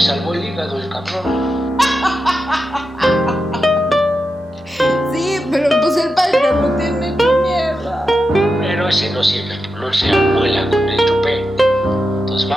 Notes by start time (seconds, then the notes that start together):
Already playing: G2 F3 A#3 C#4 G4
1.24 C2 C3 A#3 E4 G#4
3.01 F2 C3 G#3 C5
3.06 D#3 G4
3.63 D#5
3.92 D5
4.80 D3 C4 F4 G#4 C5
5.71 D#5
6.33 D5
6.50 D2 D3
6.55 G#3 C4
6.61 F4
6.95 C5
7.19 C5
8.08 A#4
8.29 G2 D3 G#3 B3 F4
8.35 G#4
10.01 C2 G2
10.06 D#3 A#3
10.10 D4 F4 G4
10.73 G#4
10.99 A#4
11.59 C5
11.83 G2 C3 G3 C4 D#4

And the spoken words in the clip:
salvó el hígado el cabrón. Sí, pero pues el padre lo tiene hecho mierda. Pero ese no sirve, no se amuela con el chupé. Entonces va